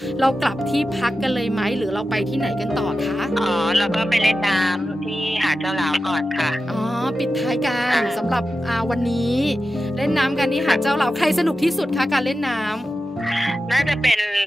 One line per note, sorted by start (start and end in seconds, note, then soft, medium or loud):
0.00 0.83 C2 soft
0.00 0.57 G2 soft
0.00 0.84 D#3 soft
0.00 0.89 G4 soft
0.00 0.89 A#4 medium
0.00 0.27 C5 medium
0.00 0.27 D5 medium
0.00 0.89 D#5 medium
0.25 0.85 C3 soft
0.25 0.58 D5 medium
0.57 0.86 G2 soft
0.57 2.35 G#4 soft
0.57 2.39 F5 medium
0.88 2.64 C2 medium
1.17 1.78 G#2 soft
1.47 2.64 G#3 soft
1.79 2.39 G#2 soft
2.08 2.66 C3 soft
2.40 2.68 G#2 soft
2.40 2.70 F5 medium
2.69 4.48 D2 medium
2.69 3.56 G#4 medium
2.69 2.97 D#5 medium
2.98 3.57 D3 soft
2.98 3.30 D5 medium
3.28 4.47 G#3 medium
3.32 3.45 A#4 medium
3.46 3.93 C5 medium
3.58 4.18 D3 soft
3.89 4.49 F3 medium
3.89 4.23 D5 medium
4.19 4.49 D3 soft
4.19 6.01 D#5 medium
4.19 6.02 G5 medium
4.51 5.71 G2 medium
4.81 5.42 D#3 soft
5.11 5.72 D#4 soft
5.43 5.74 D#3 soft
5.76 6.36 G2 medium
6.08 6.37 D3 soft
6.08 6.39 F5 medium
6.38 8.19 C3 medium
6.38 7.27 G4 medium
6.38 6.67 D#5 medium
6.69 7.89 G3 soft
6.69 7.01 D5 medium
7.01 7.60 D#4 soft
7.01 7.15 A#4 medium
7.15 7.63 C5 medium
7.31 8.20 D#3 soft
7.61 8.21 D#4 soft
7.61 7.90 D5 medium
7.93 9.71 G#4 medium
7.93 9.72 F5 medium
8.23 10.02 F2 medium
8.52 9.13 C3 soft
8.83 10.01 C4 soft
9.15 9.72 C3 soft
9.43 10.03 G#3 soft
9.74 10.04 C3 medium
9.74 10.06 D#5 medium
10.06 11.86 F#2 medium
10.06 10.66 A4 medium
10.06 10.34 D5 medium
10.36 10.97 D3 soft
10.36 10.68 C5 medium
10.67 11.86 A3 medium
10.67 13.11 A4 medium
10.67 12.82 D5 medium
10.98 11.58 D3 soft
11.29 11.88 F#3 soft
11.59 11.89 D3 medium
11.89 13.11 G2 medium
12.21 12.83 D3 soft
12.53 13.14 D4 soft
12.84 13.15 D3 soft
12.84 13.13 D5 medium
13.16 13.77 A#2 medium
13.16 13.31 F5 medium
13.31 13.45 G#5 medium
13.47 13.78 F3 soft
13.47 13.76 G#5 medium
13.79 14.10 D#2 soft
13.79 14.10 D#5 medium